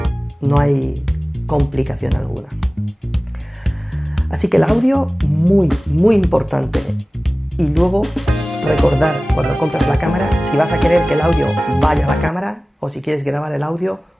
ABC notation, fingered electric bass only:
X:1
M:4/4
L:1/16
Q:1/4=117
K:Bbmix
V:1 name="Fingered electric bass" clef=bass
B,,,2 z B,,2 z C,,2 E,,2 B,,,2 z C,, A,,, G,,, | A,,,2 z A,,, z A,, z B,,, B,,,2 A,,,2 A,,,2 D,,2 | E,,2 z E,2 z F,,2 G,,2 D,,2 z E,, ^F,,, G,,, | A,,,2 z A,,, z A,, z B,,, C,,2 C,,2 B,,,2 =A,,,2 |
B,,, z2 A,,, C,,2 z2 B,,,2 z2 B,, z A,,, G,,, | A,,, z2 B,,, z A,,, z E,, z A,, z F,, E,,2 D,,2 |]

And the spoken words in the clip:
no hay complicación alguna. Así que el audio muy, muy importante. Y luego recordar cuando compras la cámara si vas a querer que el audio vaya a la cámara o si quieres grabar el audio